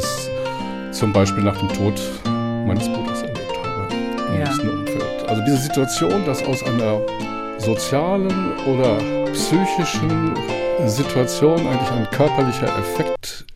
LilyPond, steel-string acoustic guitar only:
\new Staff \with { instrumentName = "Steel-string acoustic guitar" } { \time 4/4 \key d \minor \tempo 4 = 109 c4 <g c' e'>4 g,4 <g c' e'>4 | bes,4 <bes c' f'>4 f,4 <bes c' f'>4 | d4 <c' d' f'>4 a,4 <c' d' f'>4 | a,4 <a cis' e'>4 e,4 <a cis' e'>4 |
d4 <a d' f'>4 a,4 <a d' f'>4 | f4 <c' f' a'>4 c4 <c' f' a'>4 | }